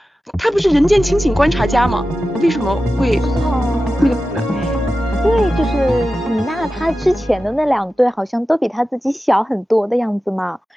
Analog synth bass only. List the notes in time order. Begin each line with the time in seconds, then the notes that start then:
0.34 F#2
0.59 F3
0.72 F#3
0.84 F3
0.97 C#3
1.09 F#3
1.35 F#2
1.47 C#3
1.60 C#3
1.72 A#3
1.85 F#2
2.10 F3
2.23 F#3
2.35 A#3
2.48 F#3
2.60 B3
2.86 B2
2.98 F#3
3.11 F#3
3.24 D#4
3.36 B2
3.61 A#3
3.74 B3
3.86 A#3
3.99 F#3
4.12 B3
4.37 A#2
4.50 F3
4.62 F3
4.75 C#4
4.87 A#2
5.13 G#3
5.25 A#3
5.38 G#3
5.50 F3
5.63 A#3
5.88 A#2
6.01 F3
6.13 F3
6.26 C#4
6.39 G#2
6.64 F#3
6.76 G#3
6.89 F#3
7.02 D#3
7.14 G#3
7.40 G#2
7.52 D#3
7.65 D#3
7.77 F#3
7.90 G#3
8.15 F#3
8.28 B2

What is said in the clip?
他不是人间清醒观察家吗？为什么会不知道，那个呢？哎，因为就是米娜她之前的那两对好像都比她自己小很多的样子嘛，